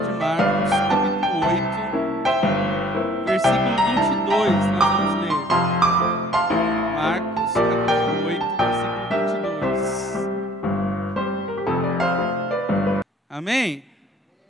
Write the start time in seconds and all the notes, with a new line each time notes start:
Already playing: A3 C4 F4 A4 D5
0.21 E5
0.39 G1 G2 B4 D5 F5
0.72 G5
0.90 G3 B3 D4 A5
1.23 G5
1.42 C2 C3 A5
1.93 A#3 C#4 E4
2.25 C5 E5 G5
2.43 G1 G2
2.94 A#3 C4 E4
3.27 E5
3.44 C2 C3 D5 E5 G5
3.78 A#5
3.96 G3 D4 E4 A5
4.30 E5 G5 A#5
4.47 G1 G2
4.81 G5 A#5 D6
4.98 G3 D4 E4
5.30 C6
5.50 F1 F2 F5 A5 C6
5.82 D6
5.99 A3 C4 F4
6.33 F5 A5 C6
6.50 A1 A2
7.03 A3 C4 F4
7.37 A5
7.55 A#1 A#2 G4 A#4 D5
7.88 A#4 D5 G5
8.07 G3 D4 G4
8.41 A5
8.59 A#1 A#2 A#4 D5 G5
9.10 G3 D4 G4 A#4 E5
9.44 D5
9.61 C2 C3 G4 C5 E5
10.14 G3 C4 G4
10.63 G1 G2
11.16 G3 C4 G4 C5
11.48 A#4
11.57 G4
11.66 F1 F2 A4
11.84 D5
12.00 C5 F5
12.18 A3 C4 F4
12.51 B4 D5
12.69 G1 G2
12.86 B4